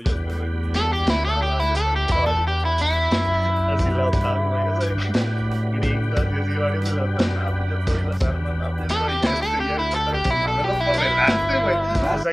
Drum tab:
HH |x-xx-xx-xx-x|x-xx-xx-xx-x|x-xx-xx-xx-x|
SD |--oo-----o--|---o-----o-o|--oo-----o-o|
BD |o-----o----o|o----oo----o|o-----o----o|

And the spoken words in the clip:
yo te doy mi espada, yo te doy mi caballo. Así la OTAN, güey. O sea, que gringos y así varios de la OTAN. No, pues yo te doy las armas, no, pues yo te doy esto y esto, pero pues mándalo por delante, güey. O sea,